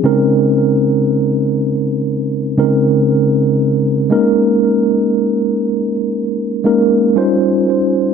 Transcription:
X:1
M:4/4
L:1/8
Q:"Swing 16ths" 1/4=59
K:Bbdor
V:1 name="Tine electric piano"
[D,A,CDEB]3 z2 [D,A,CDEB]2 z | [A,B,DEB]3 z2 [A,B,DEB] [G,DEFc]2 |]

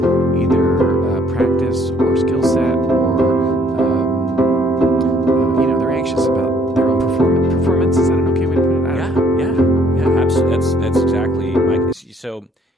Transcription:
X:1
M:4/4
L:1/16
Q:"Swing 16ths" 1/4=100
K:Flyd
V:1 name="Felt piano"
[CFGc]2 z [CFGA]2 [CFGB]3 z [CFGB]3 z [CFGA]2 z | [CEGc]2 z [CEGc]2 [CEGc]3 z [CEGc]3 z [CEGc]2 z | [CEGc]2 z [CEGc]2 [CEGc]3 z [CEGBc]3 z [CEGc]2 z | [CFGA]2 z [CFGA]2 [CFGA]3 z [CFGc]3 z [CFGA]2 z |
[CFGc]2 z [CFGA]2 [CFGc]3 z [CFGB]3 z [CFGA]2 z |]
V:2 name="Felt piano" clef=bass
[F,,,F,,]16 | [E,,E,]16 | [E,,E,]16 | [F,,,F,,]16 |
[F,,,F,,]16 |]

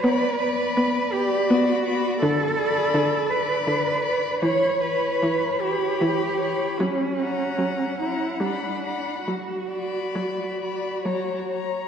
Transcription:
X:1
M:3/4
L:1/8
Q:1/4=76
K:Bm
V:1 name="Violin"
b b2 b2 b | z b2 b2 b | b b2 b2 b | z ^a2 a b b |
z b2 b ^a a |]
V:2 name="Violin"
d d2 d2 d | z d2 d2 d | c c2 c2 c | z f2 f f f |
z d2 d c c |]
V:3 name="Cello"
B3 G F2 | A3 B3 | c B2 G3 | C3 E D2 |
F4- F z |]
V:4 name="Viola" clef=bass
B,2 B,2 B,2 | D,2 D,2 D,2 | E,2 E,2 E,2 | F,2 F,2 G,2 |
F,2 F,2 F,2 |]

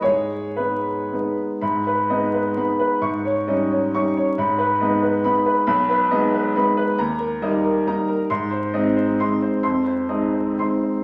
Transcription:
X:1
M:3/4
L:1/8
Q:1/4=133
K:G#m
V:1 name="Grand piano"
[Gc]2 [GB]3 z | b B d B b B | c' c d c c' c | b B d B b B |
b B d B b B | [K:Fdor] b B e B b B | c' c e c c' c | c' c e c c' c |]
V:2 name="Grand piano"
G,,2 [G,B,D]2 [G,B,D]2 | G,,2 [G,B,D]2 [G,B,D]2 | G,,2 [=G,CD]2 [G,CD]2 | G,,2 [G,B,D]2 [G,B,D]2 |
B,,,2 [G,B,D]2 [G,B,D]2 | [K:Fdor] E,,2 [G,B,E]2 [G,B,E]2 | A,,2 [A,CE]2 [A,CE]2 | F,,2 [A,CE]2 [A,CE]2 |]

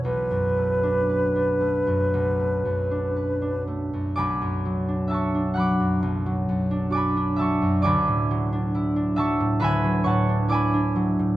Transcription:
X:1
M:4/4
L:1/16
Q:1/4=66
K:Bdor
V:1 name="Flute"
B12- B2 z2 | z16 | z16 |]
V:2 name="Harp"
z16 | [dgbd']4 [eac'e']2 [fbd'f']6 [dgbd']2 [eac'e']2 | [dgbd']6 [eac'e']2 [Begb]2 [cfac']2 [dgbd']4 |]
V:3 name="Harp" clef=bass
[B,,,B,B] F,, A, D B D A, F,, B,,, A, F,, D B D A, F,, | B,,, F,, F, D F D F, F,, B,,, F, F,, D F D F, F,, | D,, A,, F, D E D F, A,, D,, F, A,, D E D F, A,, |]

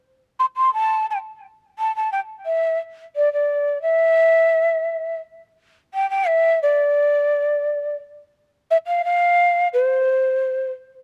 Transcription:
X:1
M:4/4
L:1/16
Q:1/4=87
K:Ephr
V:1 name="Quena"
z2 c' c' a2 g2 z2 a a g2 e2 | z2 d d3 e8 z2 | z2 g g e2 d8 z2 | z2 e f f4 c6 z2 |]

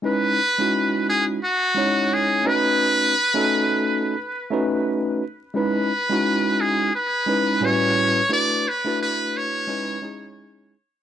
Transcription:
X:1
M:4/4
L:1/16
Q:"Swing 16ths" 1/4=87
K:C#m
V:1 name="Muted trumpet"
B6 G2 F4 G2 B2- | B8- B2 z6 | B6 G2 B4 c4 | =d2 B2 B2 c6 z4 |]
V:2 name="Tine electric piano"
[G,CDEB]2 z [G,CDEF]4- [G,CDEF] z2 [G,CDEc]4 [A,CDFB]2- | [A,CDFB]2 z [A,CDFA]4- [A,CDFA] z2 [A,CDFB]4 z2 | [G,CDEB]2 z [G,CDEF]4- [G,CDEF] z2 [G,CDEB]2 [A,,=G,CEFB]3 z | [A,=DEFB]2 z [A,DEFB]4- [A,DEFB] [G,C^DEB]2 [G,CDEG]4 z2 |]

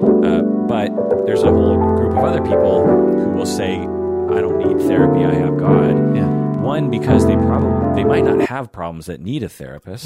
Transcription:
X:1
M:4/4
L:1/16
Q:"Swing 16ths" 1/4=85
K:Glyd
V:1 name="Upright piano"
z4 z [Bd] [GB] [FA]2 z a2 [=ceg]2 [Acd] [=FA]- | [=FA] z6 z [^FA] [EG] [DF] [CE]2 z3 | z12 [D=F] [FA] [EG] [DF] |]
V:2 name="Upright piano"
[G,A,B,DF]8 [=F,,E,A,=CGB]8 | [E,G,B,DF]12 [D,F,^A,=C^E]4 | [D,G,A,B,F]8 [=F,,=C,G,A,B,E]8 |]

